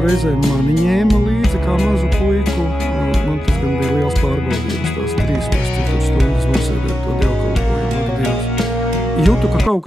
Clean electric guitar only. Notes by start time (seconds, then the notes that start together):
1.44 C#3 G#3 B3 E4 G#4
1.61 B3 E4 G#4
1.77 G#3 B3 E4 G#4
2.12 G#3 B3 E4 G#4
2.46 C#3 G#3 B3 E4 G#4
2.63 B3 E4 G#4
2.80 G#3 B3 E4 G#4
3.14 G#3 B3 E4 G#4
3.48 E3 F#3 B3 E4 G#4
3.64 B3 E4 G#4
3.81 F#3 B3 E4 G#4
4.16 F#3 B3 E4 G#4
4.50 E3 F#3 B3 E4 G#4
4.66 B3 E4 G#4
4.84 F#3 B3 E4 G#4
5.18 F#3 B3 E4 G#4
5.52 B2 D#3 F#3 C#4 D#4 B4
6.20 F#3 C#4 D#4 B4
6.54 B2 D#3 F#3 C#4 D#4 B4
7.21 F#3 C#4 D#4 B4
7.55 A#3 C#4 F#4 A#4
8.23 A#3 C#4 F#4 A#4
8.57 A#3 C#4 F#4 A#4
9.26 C#4 F#4 A#4
9.58 C#3 G#3 B3 E4 G#4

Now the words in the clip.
reizēm mani ņēma līdzi kā mazu puiku. Man tas gan bija liels pārbaudījums, tās trīs vai cik tur stundas nosēdēt to dievkalpojumu, ak, Dievs. Jūtu, ka kaut